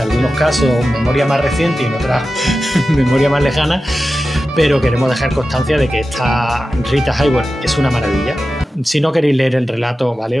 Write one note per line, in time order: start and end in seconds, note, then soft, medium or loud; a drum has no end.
0.00 closed hi-hat soft
0.08 0.69 D2 medium
0.08 1.99 D3 medium
0.08 1.05 C#4 medium
0.08 1.96 F#4 medium
0.08 0.17 F#4 medium
0.08 0.44 F#4 medium
0.08 1.96 C#5 medium
0.08 1.96 F#5 medium
0.08 muted clean electric guitar stroke medium
0.08 kick medium
0.08 cross-stick medium
0.08 muted conga soft
0.13 0.45 D3 medium
0.22 0.29 C#5 medium
0.33 0.41 D5 medium
0.33 closed hi-hat soft
0.33 muted conga soft
0.46 0.86 D3 medium
0.46 0.53 F#4 medium
0.46 0.83 F#4 medium
0.46 cross-stick medium
0.57 0.65 C#5 medium
0.57 kick medium
0.57 high conga loud
0.81 0.92 C#2 medium
0.81 1.09 C#3 medium
0.81 1.97 A3 medium
0.81 1.08 E4 medium
0.81 0.90 F#4 medium
0.81 cross-stick medium
0.81 closed hi-hat soft
0.94 1.14 D2 medium
0.94 1.01 C#5 medium
1.05 1.30 D3 medium
1.05 1.29 C#4 medium
1.05 1.29 F#4 medium
1.05 1.13 D5 medium
1.05 kick medium
1.17 1.25 F#4 medium
1.17 cross-stick medium
1.28 2.02 D3 medium
1.28 1.76 C#4 medium
1.28 2.04 F#4 loud
1.28 1.36 C#5 medium
1.28 closed hi-hat soft
1.28 high conga medium
1.40 1.60 D2 medium
1.40 1.48 D5 medium
1.51 2.00 A2 medium
1.51 kick medium
1.51 cross-stick medium
1.51 high conga medium
1.64 1.93 D3 medium
1.64 1.72 C#5 medium
1.75 1.98 C#4 medium
1.75 1.84 D5 medium
1.75 closed hi-hat soft
1.75 muted conga soft
1.90 1.96 F#4 medium
1.98 2.10 G1 loud
1.98 3.88 G3 medium
1.98 2.93 F#4 medium
1.98 3.86 B4 medium
1.98 5.73 F#5 loud
1.98 kick medium
1.98 cross-stick medium
1.98 muted conga soft
2.02 2.28 D3 medium
2.02 2.27 G4 loud
2.12 2.32 G1 medium
2.12 2.19 F#5 medium
2.24 2.96 G3 medium
2.24 2.95 B4 loud
2.24 closed hi-hat soft
2.24 muted conga soft
2.35 2.42 B4 medium
2.35 cross-stick medium
2.46 2.57 G1 medium
2.46 2.54 F#5 medium
2.46 kick medium
2.46 high conga loud
2.71 2.81 G1 medium
2.71 muted clean electric guitar stroke medium
2.71 closed hi-hat soft
2.94 3.04 G1 loud
2.94 3.62 G3 medium
2.94 3.62 B4 loud
2.94 muted clean electric guitar stroke medium
2.94 kick medium
2.94 muted conga soft
3.06 3.15 G1 medium
3.06 3.13 B4 medium
3.06 cross-stick medium
3.17 3.37 G1 medium
3.17 3.64 F#4 medium
3.17 3.25 F#5 medium
3.17 closed hi-hat soft
3.39 3.85 D3 medium
3.39 3.49 B4 medium
3.39 kick medium
3.39 cross-stick medium
3.39 high conga medium
3.53 3.73 C#2 medium
3.53 3.61 F#5 medium
3.64 3.86 F#4 medium
3.64 closed hi-hat soft
3.64 muted conga soft
3.87 4.47 D2 medium
3.87 5.76 D3 medium
3.87 3.95 F#4 medium
3.87 5.75 A4 medium
3.87 5.77 C#5 medium
3.87 7.62 C#5 medium
3.87 kick medium
3.87 cross-stick medium
4.00 4.07 C#5 medium
4.11 4.18 D5 medium
4.11 closed hi-hat soft
4.11 muted conga soft
4.24 4.31 F#4 medium
4.24 cross-stick medium
4.34 4.43 C#5 medium
4.34 kick loud
4.34 high conga loud
4.49 4.55 D5 medium
4.56 4.70 C#2 medium
4.56 6.47 A3 medium
4.56 4.66 F#4 medium
4.60 cross-stick medium
4.60 closed hi-hat soft
4.72 4.91 D2 medium
4.72 4.78 C#5 medium
4.81 5.53 C#4 medium
4.81 4.90 D5 medium
4.81 kick loud
4.95 5.02 F#4 medium
4.95 cross-stick medium
5.05 5.18 E4 medium
5.05 5.14 C#5 medium
5.05 closed hi-hat soft
5.05 high conga medium
5.19 5.39 D2 loud
5.19 5.25 D5 medium
5.28 5.76 A2 medium
5.28 kick medium
5.28 cross-stick medium
5.28 high conga medium
5.43 5.72 D2 medium
5.43 5.49 C#5 medium
5.53 6.71 C#4 medium
5.53 5.61 D5 medium
5.53 closed hi-hat soft
5.53 muted conga soft
5.67 5.73 F#4 medium
5.76 5.88 C#2 loud
5.76 7.18 C#3 medium
5.76 7.63 A4 medium
5.76 7.63 C#5 medium
5.76 7.63 G5 medium
5.76 kick medium
5.76 cross-stick medium
5.76 muted conga soft
5.90 6.09 C#2 medium
5.90 5.96 G5 medium
6.01 closed hi-hat soft
6.01 muted conga soft
6.14 6.20 C#5 medium
6.14 cross-stick medium
6.25 6.35 C#2 medium
6.25 6.32 G5 medium
6.25 kick medium
6.25 high conga medium
6.48 6.59 C#2 medium
6.48 7.63 A3 medium
6.48 closed hi-hat soft
6.72 6.82 C#2 medium
6.72 7.42 C#4 medium
6.72 kick medium
6.72 muted conga soft
6.84 6.93 C#2 medium
6.84 6.90 C#5 medium
6.84 cross-stick medium
6.95 7.16 C#2 medium
6.95 7.63 G4 medium
6.95 7.03 G5 medium
6.95 closed hi-hat soft
7.18 7.63 C#3 medium
7.18 7.64 E3 medium
7.18 7.62 A4 medium
7.18 7.27 C#5 medium
7.18 kick medium
7.18 cross-stick medium
7.18 high conga medium
7.32 7.51 C#2 medium
7.32 7.39 G5 medium
7.43 7.64 C#4 medium
7.43 closed hi-hat medium
7.65 8.26 D2 loud
7.65 8.01 D3 medium
7.65 8.59 C#4 medium
7.65 7.99 F#4 loud
7.65 8.64 A4 medium
7.65 8.64 C#5 medium
7.65 7.75 C#5 medium
7.65 8.64 F#5 medium
7.65 muted clean electric guitar stroke medium
7.65 kick medium
7.65 cross-stick medium
7.65 muted conga soft
7.81 7.86 F#5 medium
7.90 7.98 F#5 medium
7.90 closed hi-hat soft
7.90 muted conga soft
8.02 8.40 D3 medium
8.02 8.39 F#4 loud
8.02 8.09 C#5 medium
8.02 cross-stick medium
8.13 8.21 D5 medium
8.13 kick medium
8.13 high conga medium
8.26 8.32 F#5 medium
8.35 8.47 C#2 medium
8.35 8.64 C#3 medium
8.35 8.64 A3 medium
8.35 8.64 E4 medium
8.35 8.45 C#5 medium
8.35 cross-stick medium
8.35 closed hi-hat medium
8.49 8.64 D2 medium
8.49 8.56 D5 medium
8.60 8.64 F#5 medium
8.60 muted clean electric guitar stroke medium